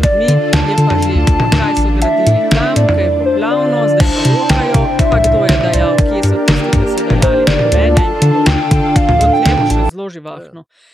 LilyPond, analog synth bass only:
\new Staff \with { instrumentName = "Analog synth bass" } { \clef bass \time 4/4 \key d \minor \tempo 4 = 121 r8 d16 r16 d,16 r16 d16 r8 d,16 d,16 r16 d,16 r16 a,,8~ | a,,16 r16 a,16 r16 a,,16 r16 a,16 r2 r16 | c,16 r16 c16 r16 c,16 r16 c16 r8 c,16 c,16 r16 c,16 r16 c,16 r16 | g,,16 r16 g,16 r16 g,,16 r16 g,16 r8 g,,16 g,,16 r16 g,,16 r16 d,8~ |
d,16 r16 d16 r16 d,16 r16 d16 r8 d,16 d,16 r16 d,16 r16 a,,8 | }